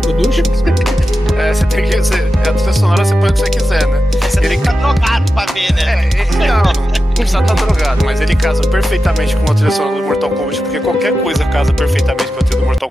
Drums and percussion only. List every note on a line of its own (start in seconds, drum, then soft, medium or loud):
0.03 closed hi-hat medium
0.24 closed hi-hat medium
0.45 closed hi-hat medium
0.77 closed hi-hat medium
0.87 clap loud
0.98 kick loud
0.98 closed hi-hat soft
1.03 closed hi-hat medium
1.08 closed hi-hat medium
1.14 closed hi-hat medium
1.29 kick loud
1.29 closed hi-hat medium
1.61 kick medium
1.71 closed hi-hat medium
1.92 closed hi-hat medium
2.13 clap loud
2.13 closed hi-hat medium
2.34 kick loud
2.45 closed hi-hat medium
2.76 closed hi-hat medium
2.97 closed hi-hat medium
3.29 kick loud
3.39 closed hi-hat medium
3.46 closed hi-hat medium
3.53 closed hi-hat medium
3.60 closed hi-hat medium
3.81 closed hi-hat medium
4.13 closed hi-hat medium
4.23 clap loud
4.34 kick loud
4.34 closed hi-hat medium
4.44 open hi-hat medium
4.65 kick loud
4.65 closed hi-hat medium
4.97 kick loud
5.07 closed hi-hat medium
5.27 closed hi-hat medium
5.48 clap loud
5.48 closed hi-hat medium
5.69 kick medium
5.80 closed hi-hat medium
6.11 closed hi-hat medium
6.32 closed hi-hat medium
6.65 kick medium
6.74 closed hi-hat medium
6.95 closed hi-hat medium
7.16 closed hi-hat medium
7.48 closed hi-hat medium
7.58 clap loud
7.69 kick medium
7.69 closed hi-hat soft
7.74 closed hi-hat medium
7.79 closed hi-hat medium
7.85 closed hi-hat medium
8.00 kick loud
8.00 closed hi-hat medium
8.32 kick medium
8.42 closed hi-hat medium
8.63 closed hi-hat medium
8.84 clap loud
8.84 closed hi-hat medium
9.05 kick loud
9.16 closed hi-hat medium
9.47 closed hi-hat medium
11.36 kick loud
11.36 closed hi-hat medium
11.68 kick loud
11.78 closed hi-hat medium
11.99 closed hi-hat medium
12.20 cross-stick medium
12.20 clap loud
12.20 closed hi-hat medium
12.41 kick loud
12.52 closed hi-hat medium